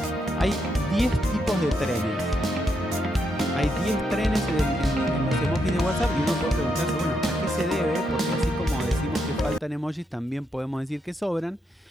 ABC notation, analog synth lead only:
X:1
M:4/4
L:1/8
Q:"Swing 16ths" 1/4=125
K:Eb
V:1 name="Analog synth lead"
e2 z d B c d e- | e4 f g f e | g2 z f e3 z | z2 d e4 c |
B6 z2 |]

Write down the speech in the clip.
Hay 10 tipos de trenes. Hay 10 trenes en, en, los emojis de WhatsApp y uno puede preguntarse, bueno, ¿a qué se debe? Porque así como decimos que faltan emojis, también podemos decir que sobran